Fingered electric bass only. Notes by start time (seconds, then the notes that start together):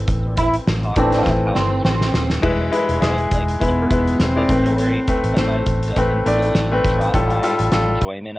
0.08 A1
0.67 A1
0.97 A1
1.26 A1
1.55 G1
1.85 A1
2.15 D#1
2.43 E1
2.89 E1
3.02 E1
3.31 E1
3.61 E1
3.91 E1
4.19 E1
4.49 A1
5.24 A1
5.37 A1
5.67 A1
5.96 A1
6.26 A1
6.55 A1
6.85 A1
7.14 A1
7.60 A1
7.72 A1
8.02 A1